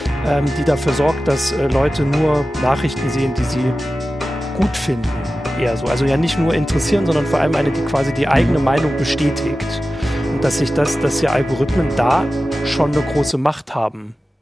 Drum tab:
HH |x-x-x-x-x-x-x-x-|x-x-x-x-x-x-x-x-|x-x-x-x-x-x-x-x-|x-x-x-x-x-x-x-x-|
SH |xxxxxxxxxxxxxxxx|xxxxxxxxxxxxxxxx|xxxxxxxxxxxxxxxx|xxxxxxxxxxxxxxxx|
SD |----r-----r-----|----r-r---r-----|----r-----r-----|----r-----r-----|
BD |o-------o-------|o-----o-o-------|o-------o-------|o-------o-------|